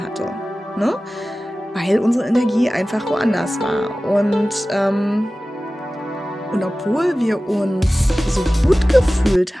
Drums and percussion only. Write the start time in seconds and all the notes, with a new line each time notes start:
7.82 kick, open hi-hat, crash
7.92 closed hi-hat
8.00 kick, open hi-hat
8.10 snare
8.18 snare, open hi-hat
8.28 snare
8.36 open hi-hat
8.46 snare
8.54 open hi-hat
8.64 kick
8.72 snare, open hi-hat
8.90 snare, open hi-hat
8.99 kick
9.08 snare, open hi-hat
9.26 snare, open hi-hat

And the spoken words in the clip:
hatte. Ne? Weil unsere Energie einfach woanders war. Und, ähm, und obwohl wir uns so gut gefühlt